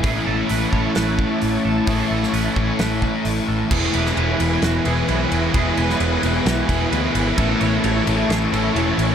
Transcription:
<<
  \new Staff \with { instrumentName = "Analog synth pad" } { \time 4/4 \key e \major \tempo 4 = 131 << { <cis'' a''>1~ | <cis'' a''>1 | <b' gis''>1~ | <b' gis''>1 |
<cis'' a''>1 | } \\ { e'1~ | e'1 | e'1~ | e'1~ |
e'1 | } >> }
  \new Staff \with { instrumentName = "Clean electric guitar" } { \time 4/4 \key e \major gis'8 a'8 b'8 cis''8 b'4 r8 a'8 | gis'8 a'8 b'8 cis''8 b'4 r8 a'8 | gis'8 b'8 b'4 fis'8 gis'8 b'4 | gis'8 b'8 b'4 fis'8 gis'8 b'4 |
a'8 cis''8 cis''4 gis'8 a'8 cis''4 | }
  \new Staff \with { instrumentName = "Overdriven electric guitar" } { \time 4/4 \key e \major <a, e a cis' e'>1 | <a, e a cis' e'>1 | <e gis b e'>2~ <e gis b e'>8 <e gis b e'>8 <e gis b e'>4 | <e gis b e'>2~ <e gis b e'>8 <e gis b e'>8 <e gis b e'>4 |
<a, e a cis' e'>2~ <a, e a cis' e'>8 <a, e a cis' e'>8 <a, e a cis' e'>4 | }
  \new Staff \with { instrumentName = "Distorted electric guitar" } { \clef bass \time 4/4 \key e \major <a, e a>1 | <a, e a>1 | <e, b, e>4. <e, b, e>2~ <e, b, e>8 | <e, b, e>4. <e, b, e>2~ <e, b, e>8 |
<a, e a>4. <a, e a>2~ <a, e a>8 | }
  \new Staff \with { instrumentName = "Picked electric bass" } { \clef bass \time 4/4 \key e \major a,,8 a,,8 a,,8 a,,8 a,,4 a,,8 a,,8 | a,,8 a,,8 a,,8 a,,8 a,,4 a,,8 a,,8 | e,,8 e,,8 e,,8 e,,8 e,,8 e,,8 b,,8 e,,8 | e,,8 e,,8 e,,8 e,,8 b,,8 e,,8 d,8 gis,,8 |
a,,8 a,,8 a,,8 a,,8 a,,8 a,,8 e,,8 a,,8 | }
  \new DrumStaff \with { instrumentName = "Drums" } \drummode { \time 4/4 <hho bd>4 hho8 bd8 <hho sn>8 bd8 hho4 | <hho bd>8. sn16 hho8 bd8 <hho sn>8 bd8 hho4 | <cymc bd>8 cymr16 sn16 cymr8 cymr8 <cymr sn>8 cymr8 cymr8 cymr8 | <bd cymr>8 cymr16 sn16 cymr8 cymr8 <cymr sn>8 <bd cymr>8 cymr8 cymr8 |
<bd cymr>8 cymr8 cymr8 cymr8 <cymr sn>8 cymr8 cymr8 cymr8 | }
>>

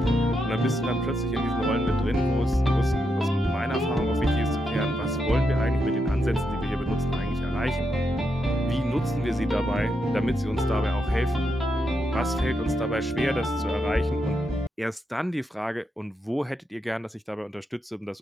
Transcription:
<<
  \new Staff \with { instrumentName = "Clean electric guitar" } { \time 4/4 \key f \major \tempo 4 = 114 bes'8 g'4 f'4 g'8 a'8. r16 | r4 g'4 f'4 a'4 | g'8. f'16 f'8. d'16 e'4. r8 | a'8 g'4 f'4 d'8 c'8 d'8 |
d'2 bes'4. r8 | a'8 g'4 f'8 e'8 d'8 e'8 f'8~ | f'4 g'8 a'8 a'4. r8 | }
  \new Staff \with { instrumentName = "Steel-string acoustic guitar" } { \time 4/4 \key f \major <bes, d f bes c' f'>8 <f bes c' f'>8 <bes, d f bes c' f'>16 <f bes c' f'>16 <f bes c' f'>16 <f bes c' f'>8. <f bes c' f'>8 <bes, d f bes c' f'>8 <f bes c' f'>16 <f bes c' f'>16 | <c f c' f' g'>8 <f c' f' g'>8 <c f c' f' g'>16 <c' f' g'>16 <f c' f' g'>16 <c' f' g'>8. <f c' f' g'>8 <c f c' f' g'>8 <f a d' f'>16 <a d' f'>16 | <d f a d' f'>8 <f a d' f'>8 <d f a d' f'>16 <a d' f'>16 <f a d' f'>16 <a d' f'>16 <c g c' e' g'>8 <g c' e' g'>8 <c g c' e' g'>8 <g c' e' g'>16 <c' e' g'>16 | <f, c f a c' f'>8 <f a c' f'>8 <f, c f a c' f'>8 <f a c' f'>16 <f a c' f'>8 <f a c' f'>16 <f a c' f'>16 <f a c' f'>16 <f, c f a c' f'>8 <f a c' f'>8 |
<bes, d f bes c' f'>8 <f bes c' f'>8 <bes, d f bes c' f'>8 <f bes c' f'>16 <f bes c' f'>8 <f bes c' f'>16 <f bes c' f'>16 <f bes c' f'>16 <bes, d f bes c' f'>8 <f bes c' f'>8 | <c f c' f' g'>8 <f c' f' g'>8 <c f c' f' g'>8 <f c' f' g'>16 <c' f' g'>8 <c' f' g'>16 <f c' f' g'>16 <c' f' g'>16 <c f c' f' g'>8 <f a d' f'>8 | <d f a d' f'>8 <f a d' f'>8 <d f a d' f'>8 <f a d' f'>16 <a d' f'>8 <a d' f'>16 <f a d' f'>16 <a d' f'>16 <d f a d' f'>8 <f a d' f'>8 | }
  \new Staff \with { instrumentName = "Upright bass" } { \clef bass \time 4/4 \key f \major bes,,2.~ bes,,8 g,,8 | c,8. c,8. g,4 e,4 d,8 | d,2 c,4 r8 c,8 | f,,4 f,,2~ f,,8 f,,8 |
bes,,4 bes,,4. bes,,4 g,,8 | c,4 c,2~ c,8 d,8 | d,4 d,4. d,4 c,8 | }
>>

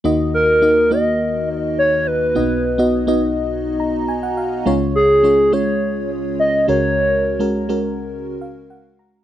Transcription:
<<
  \new Staff \with { instrumentName = "Soft synth lead" } { \time 4/4 \key ees \minor \tempo 4 = 104 r8 bes'4 ees''4 r8 des''8 ces''8~ | ces''4. r2 r8 | r8 aes'4 des''4 r8 ees''8 des''8~ | des''4. r2 r8 | }
  \new Staff \with { instrumentName = "FM electric piano" } { \time 4/4 \key ees \minor << { r1 | r2 r8 bes''8 aes''16 ges''16 f''8 | r1 | r2 r8 f''8 ges''8 bes''8 | } \\ { <bes ees' ges' ees''>4 <bes ees' ges' ees''>8 <bes ees' ges' ees''>4.~ <bes ees' ges' ees''>16 r8. | <ces' ees' ges' ees''>8. <ces' ees' ges' ees''>8 <ces' ees' ges' ees''>4.~ <ces' ees' ges' ees''>16 r4 | <aes des' f' des''>4 <aes des' f' des''>8 <aes des' f' des''>4.~ <aes des' f' des''>16 r16 <aes des' ges' bes'>8~ | <aes des' ges' bes'>8. <aes des' ges' bes'>8 <aes des' ges' bes'>4.~ <aes des' ges' bes'>16 r4 | } >> }
  \new Staff \with { instrumentName = "FM electric piano" } { \clef bass \time 4/4 \key ees \minor <ees, ees>1 | <ces, ces>1 | <des, des>2.~ <des, des>8 <des, des>8~ | <des, des>2.~ <des, des>8 r8 | }
>>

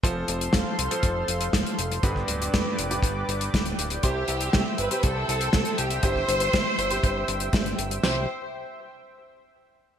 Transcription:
<<
  \new Staff \with { instrumentName = "Analog synth pad" } { \time 4/4 \key c \major \tempo 4 = 120 << { <a' c'' c'''>1 | <b' d'' d'''>1 | <c'' e'' e'''>1~ | <c'' e'' e'''>1 |
<c'' e'' g''>8 r2. r8 | } \\ { f''1 | g''1~ | g''1~ | g''1 |
r1 | } >> }
  \new Staff \with { instrumentName = "Violin section" } { \time 4/4 \key c \major r1 | r1 | g'4. b'8 a'4. g'8 | c''2.~ c''8 r8 |
c''8 r2. r8 | }
  \new Staff \with { instrumentName = "Grand piano" } { \time 4/4 \key c \major <f c' f' a' c''>4.~ <f c' f' a' c''>16 <f c' f' a' c''>2~ <f c' f' a' c''>16 | <g, b d' g' b'>4.~ <g, b d' g' b'>16 <g, b d' g' b'>2~ <g, b d' g' b'>16 | <c c' e' g' c''>4.~ <c c' e' g' c''>16 <c c' e' g' c''>2~ <c c' e' g' c''>16 | <c c' e' g' c''>4.~ <c c' e' g' c''>16 <c c' e' g' c''>2~ <c c' e' g' c''>16 |
<c' e' g' c''>8 r2. r8 | }
  \new Staff \with { instrumentName = "Analog synth bass" } { \clef bass \time 4/4 \key c \major f,,8 f,,8 f,,8 c,8 f,,8 f,,8 f,,8 f,,8 | g,,8 d,,8 f,,8 f,,8 g,,8 g,,8 d,,8 d,,8 | c,8 c,8 c,8 g,,8 c,8 c,8 c,8 c,8 | g,,8 g,,8 g,,8 g,,8 g,,8 g,,8 g,,8 g,,8 |
c,8 r2. r8 | }
  \new DrumStaff \with { instrumentName = "Drums" } \drummode { \time 4/4 <hh bd>8 hh16 hh16 <hh bd sn>8 hh16 hh16 <hh bd>8 hh16 hh16 <hh bd sn>16 hh16 hh16 hh16 | <hh bd>16 bd16 hh16 hh16 <hh bd sn>8 hh16 hh16 <hh bd>8 hh16 hh16 <hh bd sn>16 hh16 hh16 hh16 | <hh bd>8 hh16 hh16 <hh bd sn>8 hh16 hh16 <hh bd>8 hh16 hh16 <hh bd sn>16 hh16 hh16 hh16 | <hh bd>16 bd16 hh16 hh16 <hh bd sn>8 hh16 hh16 <hh bd>8 hh16 hh16 <hh bd sn>16 hh16 hh16 hh16 |
<cymc sn>4 r4 r4 r4 | }
>>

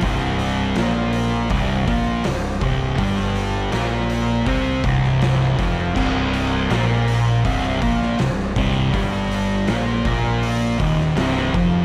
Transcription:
<<
  \new Staff \with { instrumentName = "Distorted electric guitar" } { \clef bass \time 4/4 \key c \minor \tempo 4 = 81 <c, c>4 <bes, bes>4 <c, c>8 <bes, bes>8 c,8 <c, c>8 | <g, g>4 <bes, bes>4 <c c'>8 <c, c>4 <f, f>8 | <c, c>4 <bes, bes>4 <c, c>8 <bes, bes>8 c,8 <c, c>8 | <g, g>4 <bes, bes>8 <bes, bes>4 <ees, ees>8 <c, c>8 <f, f>8 | }
  \new Staff \with { instrumentName = "Fingered electric bass" } { \clef bass \time 4/4 \key c \minor c,,4 bes,,4 c,,8 bes,,8 c,,8 c,,8 | g,,4 bes,,4 c,8 c,,4 f,,8 | c,,4 bes,,4 c,,8 bes,,8 c,,8 c,,8 | g,,4 bes,,8 bes,,4 ees,,8 c,,8 f,,8 | }
  \new DrumStaff \with { instrumentName = "Drums" } \drummode { \time 4/4 <hho bd>8 hho8 <hho sn>8 hho8 <hho bd>8 <hho bd>8 <hho sn>8 <hho bd>8 | <hho bd>16 sn16 hho8 <hho sn>8 hho8 <hho bd>8 <hho bd>16 sn16 <hho sn>16 sn16 <hho bd>8 | <cymc bd>8 hho8 <hho sn>8 hho8 <hho bd>8 <hho bd>16 sn16 <hho sn>16 sn16 <hho bd>8 | <hho bd>8 hho8 <hho sn>8 <hho bd>8 hho8 <hho bd>16 sn16 <hho sn>16 sn16 <hho bd>8 | }
>>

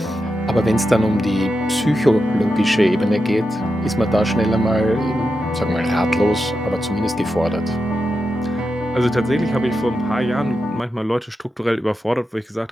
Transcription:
<<
  \new Staff \with { instrumentName = "Cello" } { \time 4/4 \key e \minor \tempo 4 = 67 g4. b8 a2 | g4. c'8 b2 | gis4. b8 a4 gis4 | }
  \new Staff \with { instrumentName = "Grand piano" } { \clef bass \time 4/4 \key e \minor e,16 b16 b,16 d'16 b,16 b16 b,16 d'16 b,16 b16 b,16 d'16 b,16 b16 b,16 d'16 | e,16 b16 b,16 d'16 b,16 b16 d16 d'16 e,16 b16 b,16 d'16 b,16 b16 b,16 d'16 | e,16 b16 b,16 d'16 b,16 b16 b,16 d'16 b,16 b16 b,16 d'16 b,16 b16 b,16 d'16 | }
>>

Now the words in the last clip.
Aber wenn's dann um die psychologische Ebene geht, ist man da schneller mal, ähm, sagen wir mal, ratlos, aber zumindest gefordert. Also, tatsächlich habe ich vor 'n paar Jahren manchmal Leute strukturell überfordert, wo ich gesagt